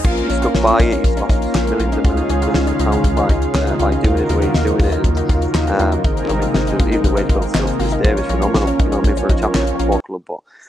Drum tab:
CC |x---------------|----------------|----------------|----------------|
HH |-xxx-xxxxxxx-xxx|xxxx-xxxxxxx-xxx|xxxx-xoxxxxx-xxx|xxxx-xxxxxxx-xox|
CP |------------x---|------------x---|------------x---|------------x---|
SD |----o-------o---|----o-------o---|----o-------o---|----o-------o---|
BD |o-----o-o-o-----|o-------o-o-----|o-----o-o-o-----|o-----o-o-o-----|

CC |----------------|
HH |xxxx-xxxxxxx-xxx|
CP |------------x---|
SD |----o-------o---|
BD |o-----o-o-o-----|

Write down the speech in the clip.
he stuck by it. He's lost millions and millions and millions of pounds by uh, by doing it the way he's doing it. And um, you know, I mean, the, the, even the wage bill still to this day is phenomenal. You know, I mean, for a championship football club, but.